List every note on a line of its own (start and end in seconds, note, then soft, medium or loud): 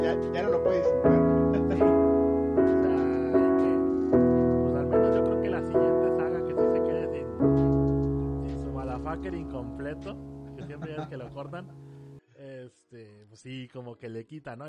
0.00 1.00 E2 soft
0.00 1.00 B2 medium
0.00 1.07 B3 medium
0.00 1.05 E4 medium
0.00 1.07 F#4 medium
0.00 0.24 G#4 medium
0.47 0.65 B4 soft
0.66 0.84 C#5 medium
0.85 1.21 B4 soft
1.04 4.09 E2 soft
1.04 4.09 E3 medium
1.04 1.77 C#4 medium
1.04 1.77 E4 medium
1.04 1.77 G#4 medium
1.80 2.53 C#4 medium
1.80 2.53 E4 medium
1.80 2.54 G#4 medium
2.56 3.30 C#4 medium
2.56 3.31 E4 soft
2.56 3.31 F#4 medium
3.33 4.09 C#4 medium
3.33 4.09 E4 medium
3.33 4.09 F#4 medium
4.12 7.39 E2 soft
4.12 7.39 B2 soft
4.12 4.89 B3 medium
4.12 4.89 E4 medium
4.12 4.89 F#4 medium
4.92 5.70 B3 medium
4.92 5.70 E4 medium
4.92 5.70 A4 medium
5.74 6.53 B3 medium
5.74 6.54 E4 soft
5.74 6.54 F#4 medium
6.57 7.38 B3 soft
6.57 7.39 E4 soft
6.57 7.39 A4 medium
7.40 10.42 C#2 soft
7.40 10.41 C#4 soft
7.40 10.43 E4 soft
7.40 10.45 G#4 medium